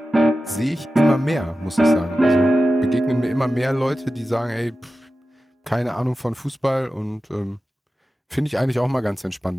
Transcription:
0, 0, Header, 1, 2, 480
1, 0, Start_track
1, 0, Tempo, 822143
1, 1283, Time_signature, 4, 2, 24, 8
1, 4998, End_track
2, 0, Start_track
2, 0, Title_t, "Clean electric guitar"
2, 0, Program_c, 0, 27
2, 80, Note_on_c, 0, 58, 74
2, 85, Note_on_c, 0, 63, 74
2, 88, Note_on_c, 0, 67, 79
2, 91, Note_on_c, 0, 74, 76
2, 161, Note_off_c, 0, 58, 0
2, 164, Note_off_c, 0, 63, 0
2, 165, Note_off_c, 0, 67, 0
2, 167, Note_off_c, 0, 74, 0
2, 558, Note_on_c, 0, 58, 78
2, 562, Note_on_c, 0, 63, 74
2, 566, Note_on_c, 0, 67, 72
2, 570, Note_on_c, 0, 74, 73
2, 641, Note_off_c, 0, 58, 0
2, 643, Note_off_c, 0, 63, 0
2, 645, Note_off_c, 0, 67, 0
2, 646, Note_off_c, 0, 74, 0
2, 1037, Note_on_c, 0, 58, 75
2, 1043, Note_on_c, 0, 63, 81
2, 1046, Note_on_c, 0, 67, 88
2, 1050, Note_on_c, 0, 74, 88
2, 1120, Note_off_c, 0, 58, 0
2, 1123, Note_off_c, 0, 63, 0
2, 1125, Note_off_c, 0, 67, 0
2, 1126, Note_off_c, 0, 74, 0
2, 1276, Note_on_c, 0, 60, 67
2, 1285, Note_on_c, 0, 65, 68
2, 1295, Note_on_c, 0, 68, 81
2, 1305, Note_on_c, 0, 75, 82
2, 3779, Note_off_c, 0, 60, 0
2, 3789, Note_off_c, 0, 65, 0
2, 3799, Note_off_c, 0, 68, 0
2, 3808, Note_off_c, 0, 75, 0
2, 4998, End_track
0, 0, End_of_file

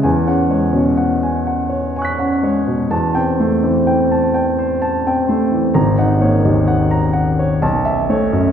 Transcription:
0, 0, Header, 1, 2, 480
1, 0, Start_track
1, 0, Tempo, 953895
1, 23, Time_signature, 3, 2, 24, 8
1, 2424, Tempo, 937500
1, 4322, End_track
2, 0, Start_track
2, 0, Title_t, "Grand piano"
2, 0, Program_c, 0, 0
2, 0, Control_c, 0, 64, 127
2, 16, Note_on_c, 0, 80, 49
2, 19, Note_on_c, 0, 40, 53
2, 32, Control_c, 0, 64, 0
2, 125, Control_c, 0, 64, 127
2, 136, Note_on_c, 0, 61, 35
2, 139, Note_on_c, 0, 78, 41
2, 210, Note_off_c, 0, 80, 0
2, 251, Note_on_c, 0, 56, 35
2, 254, Note_on_c, 0, 73, 35
2, 328, Note_off_c, 0, 61, 0
2, 330, Note_off_c, 0, 78, 0
2, 365, Note_on_c, 0, 61, 34
2, 368, Note_on_c, 0, 47, 33
2, 444, Note_off_c, 0, 56, 0
2, 446, Note_off_c, 0, 73, 0
2, 490, Note_on_c, 0, 78, 40
2, 561, Note_off_c, 0, 61, 0
2, 562, Note_off_c, 0, 47, 0
2, 619, Note_on_c, 0, 80, 38
2, 684, Note_off_c, 0, 78, 0
2, 739, Note_on_c, 0, 78, 39
2, 810, Note_off_c, 0, 80, 0
2, 852, Note_on_c, 0, 73, 37
2, 932, Note_off_c, 0, 78, 0
2, 987, Note_on_c, 0, 80, 43
2, 999, Note_on_c, 0, 85, 31
2, 1015, Note_on_c, 0, 90, 31
2, 1030, Note_on_c, 0, 95, 28
2, 1051, Note_off_c, 0, 73, 0
2, 1101, Note_on_c, 0, 61, 35
2, 1102, Note_on_c, 0, 78, 37
2, 1179, Note_off_c, 0, 80, 0
2, 1223, Note_on_c, 0, 56, 39
2, 1227, Note_on_c, 0, 73, 42
2, 1296, Note_off_c, 0, 61, 0
2, 1296, Note_off_c, 0, 78, 0
2, 1345, Note_on_c, 0, 47, 32
2, 1417, Note_off_c, 0, 56, 0
2, 1419, Note_off_c, 0, 73, 0
2, 1443, Note_off_c, 0, 40, 0
2, 1455, Note_off_c, 0, 85, 0
2, 1461, Note_on_c, 0, 40, 46
2, 1463, Note_off_c, 0, 90, 0
2, 1464, Note_on_c, 0, 81, 50
2, 1465, Note_off_c, 0, 47, 0
2, 1470, Note_off_c, 0, 95, 0
2, 1475, Control_c, 0, 64, 0
2, 1574, Control_c, 0, 64, 127
2, 1584, Note_on_c, 0, 79, 45
2, 1585, Note_on_c, 0, 60, 38
2, 1658, Note_off_c, 0, 81, 0
2, 1710, Note_on_c, 0, 57, 40
2, 1710, Note_on_c, 0, 72, 37
2, 1779, Note_off_c, 0, 60, 0
2, 1779, Note_off_c, 0, 79, 0
2, 1828, Note_on_c, 0, 60, 36
2, 1831, Note_on_c, 0, 52, 41
2, 1902, Note_off_c, 0, 57, 0
2, 1902, Note_off_c, 0, 72, 0
2, 1948, Note_on_c, 0, 79, 42
2, 2021, Note_off_c, 0, 60, 0
2, 2022, Note_off_c, 0, 52, 0
2, 2071, Note_on_c, 0, 81, 41
2, 2140, Note_off_c, 0, 79, 0
2, 2186, Note_on_c, 0, 79, 40
2, 2261, Note_off_c, 0, 81, 0
2, 2308, Note_on_c, 0, 72, 44
2, 2377, Note_off_c, 0, 79, 0
2, 2424, Note_on_c, 0, 81, 47
2, 2497, Note_off_c, 0, 72, 0
2, 2552, Note_on_c, 0, 60, 41
2, 2553, Note_on_c, 0, 79, 42
2, 2615, Note_off_c, 0, 81, 0
2, 2663, Note_on_c, 0, 72, 45
2, 2665, Note_on_c, 0, 57, 39
2, 2738, Note_off_c, 0, 60, 0
2, 2738, Note_off_c, 0, 79, 0
2, 2781, Note_on_c, 0, 52, 34
2, 2853, Note_off_c, 0, 72, 0
2, 2854, Note_off_c, 0, 57, 0
2, 2878, Note_off_c, 0, 40, 0
2, 2898, Note_on_c, 0, 82, 46
2, 2901, Note_off_c, 0, 52, 0
2, 2901, Note_on_c, 0, 32, 60
2, 2909, Control_c, 0, 64, 0
2, 2997, Control_c, 0, 64, 127
2, 3022, Note_on_c, 0, 78, 46
2, 3023, Note_on_c, 0, 63, 41
2, 3091, Note_off_c, 0, 82, 0
2, 3136, Note_on_c, 0, 58, 43
2, 3138, Note_on_c, 0, 73, 42
2, 3213, Note_off_c, 0, 78, 0
2, 3214, Note_off_c, 0, 63, 0
2, 3259, Note_on_c, 0, 63, 38
2, 3260, Note_on_c, 0, 39, 44
2, 3329, Note_off_c, 0, 58, 0
2, 3330, Note_off_c, 0, 73, 0
2, 3376, Note_on_c, 0, 78, 47
2, 3449, Note_off_c, 0, 63, 0
2, 3450, Note_off_c, 0, 39, 0
2, 3495, Note_on_c, 0, 82, 46
2, 3567, Note_off_c, 0, 78, 0
2, 3610, Note_on_c, 0, 78, 42
2, 3687, Note_off_c, 0, 82, 0
2, 3742, Note_on_c, 0, 73, 44
2, 3807, Note_off_c, 0, 78, 0
2, 3839, Note_off_c, 0, 32, 0
2, 3858, Note_on_c, 0, 35, 54
2, 3861, Note_on_c, 0, 81, 47
2, 3862, Note_off_c, 0, 73, 0
2, 3871, Control_c, 0, 64, 0
2, 3964, Control_c, 0, 64, 127
2, 3977, Note_on_c, 0, 76, 53
2, 4056, Note_off_c, 0, 81, 0
2, 4102, Note_on_c, 0, 57, 42
2, 4104, Note_on_c, 0, 73, 53
2, 4174, Note_off_c, 0, 76, 0
2, 4220, Note_on_c, 0, 42, 42
2, 4296, Note_off_c, 0, 57, 0
2, 4297, Note_off_c, 0, 73, 0
2, 4322, Note_off_c, 0, 35, 0
2, 4322, Note_off_c, 0, 42, 0
2, 4322, End_track
0, 0, End_of_file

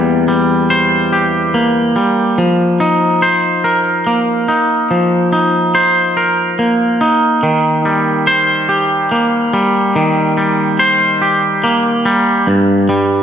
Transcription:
0, 0, Header, 1, 2, 480
1, 0, Start_track
1, 0, Tempo, 841515
1, 1358, Time_signature, 6, 3, 24, 8
1, 7546, End_track
2, 0, Start_track
2, 0, Title_t, "Clean electric guitar"
2, 0, Program_c, 0, 27
2, 0, Note_on_c, 0, 40, 62
2, 0, Note_on_c, 0, 55, 60
2, 0, Note_on_c, 0, 58, 57
2, 0, Note_on_c, 0, 67, 62
2, 0, Note_on_c, 0, 72, 66
2, 153, Note_off_c, 0, 55, 0
2, 160, Note_on_c, 0, 55, 57
2, 398, Note_off_c, 0, 72, 0
2, 400, Note_off_c, 0, 67, 0
2, 400, Note_on_c, 0, 72, 65
2, 642, Note_on_c, 0, 67, 54
2, 878, Note_off_c, 0, 58, 0
2, 880, Note_on_c, 0, 58, 54
2, 1111, Note_off_c, 0, 55, 0
2, 1117, Note_on_c, 0, 55, 57
2, 1120, Note_off_c, 0, 40, 0
2, 1358, Note_off_c, 0, 55, 0
2, 1358, Note_on_c, 0, 53, 61
2, 1361, Note_off_c, 0, 67, 0
2, 1598, Note_on_c, 0, 63, 58
2, 1836, Note_off_c, 0, 72, 0
2, 1838, Note_on_c, 0, 72, 67
2, 1855, Note_off_c, 0, 58, 0
2, 2078, Note_on_c, 0, 70, 59
2, 2319, Note_on_c, 0, 58, 57
2, 2555, Note_off_c, 0, 63, 0
2, 2558, Note_on_c, 0, 63, 57
2, 2559, Note_off_c, 0, 53, 0
2, 2799, Note_on_c, 0, 53, 59
2, 3035, Note_off_c, 0, 63, 0
2, 3037, Note_on_c, 0, 63, 60
2, 3276, Note_off_c, 0, 72, 0
2, 3278, Note_on_c, 0, 72, 72
2, 3295, Note_off_c, 0, 70, 0
2, 3518, Note_on_c, 0, 70, 61
2, 3756, Note_off_c, 0, 58, 0
2, 3758, Note_on_c, 0, 58, 63
2, 3996, Note_off_c, 0, 63, 0
2, 3998, Note_on_c, 0, 63, 64
2, 3999, Note_off_c, 0, 53, 0
2, 4238, Note_on_c, 0, 51, 68
2, 4477, Note_off_c, 0, 63, 0
2, 4479, Note_on_c, 0, 55, 58
2, 4716, Note_off_c, 0, 72, 0
2, 4718, Note_on_c, 0, 72, 74
2, 4735, Note_off_c, 0, 58, 0
2, 4735, Note_off_c, 0, 70, 0
2, 4956, Note_on_c, 0, 67, 62
2, 5199, Note_on_c, 0, 58, 61
2, 5436, Note_off_c, 0, 55, 0
2, 5437, Note_off_c, 0, 51, 0
2, 5439, Note_on_c, 0, 55, 67
2, 5679, Note_on_c, 0, 51, 69
2, 5909, Note_off_c, 0, 55, 0
2, 5916, Note_off_c, 0, 72, 0
2, 5916, Note_on_c, 0, 55, 60
2, 6155, Note_off_c, 0, 67, 0
2, 6157, Note_on_c, 0, 72, 79
2, 6396, Note_off_c, 0, 58, 0
2, 6397, Note_on_c, 0, 67, 66
2, 6637, Note_on_c, 0, 58, 63
2, 6869, Note_off_c, 0, 55, 0
2, 6875, Note_off_c, 0, 51, 0
2, 6876, Note_on_c, 0, 55, 70
2, 7114, Note_off_c, 0, 55, 0
2, 7114, Note_off_c, 0, 58, 0
2, 7114, Note_off_c, 0, 67, 0
2, 7114, Note_off_c, 0, 72, 0
2, 7114, Note_on_c, 0, 43, 73
2, 7353, Note_on_c, 0, 55, 71
2, 7546, Note_off_c, 0, 43, 0
2, 7546, Note_off_c, 0, 55, 0
2, 7546, End_track
0, 0, End_of_file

